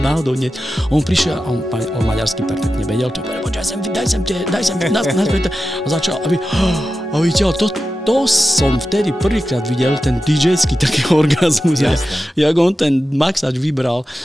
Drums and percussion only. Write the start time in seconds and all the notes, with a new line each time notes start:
0.17 cabasa
0.36 cabasa
0.77 kick
0.99 cabasa
1.18 snare, cabasa
1.81 cabasa
2.01 kick, cabasa
2.63 kick, cabasa
2.83 cabasa
3.46 kick, cabasa
3.65 cabasa
4.06 kick
4.28 cabasa
4.47 snare, cabasa
5.10 cabasa
5.30 kick, cabasa
5.92 cabasa
6.12 cabasa
6.53 kick
6.74 cabasa
6.94 cabasa
7.35 kick
7.57 cabasa
7.76 snare, cabasa
8.39 cabasa
8.58 kick, cabasa
9.21 kick, cabasa
9.40 cabasa
10.03 kick, cabasa
10.23 cabasa
10.64 kick
10.85 cabasa
11.05 snare, cabasa
11.68 cabasa
11.87 kick, cabasa